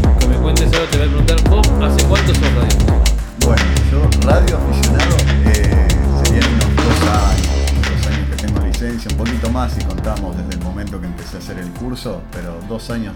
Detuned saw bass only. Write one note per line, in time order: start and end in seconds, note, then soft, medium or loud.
0.00 0.20 C#2 loud
0.21 0.73 B1 loud
0.93 1.27 C#2 loud
1.28 1.44 G#1 loud
1.46 1.98 C#2 loud
1.99 3.04 C#2 loud
3.41 3.93 C#2 loud
3.94 4.29 C#2 loud
4.30 4.82 C#2 loud
4.83 5.88 C#2 loud
5.90 6.95 C#2 loud
6.96 7.13 E2 loud
7.14 7.66 C#2 loud
7.67 8.73 C#2 medium
9.09 9.61 C#2 medium
9.62 9.97 C#2 medium
9.98 10.50 C#2 loud
10.51 11.56 C#2 medium
12.11 12.77 C#2 medium